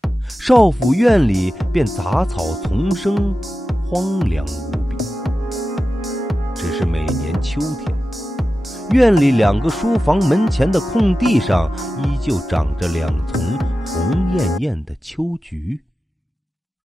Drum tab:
HH |-o-o-o-o|-o-o-o-o|-o-o-o-o|-o-o-o-o|
BD |o-o-o-o-|o-o-o-o-|o-o-o-o-|o-o-o-o-|

HH |-o-o-o-o|-o-o-o-o|-o-o-o-o|
BD |o-o-o-o-|o-o-o-o-|o-o-o-o-|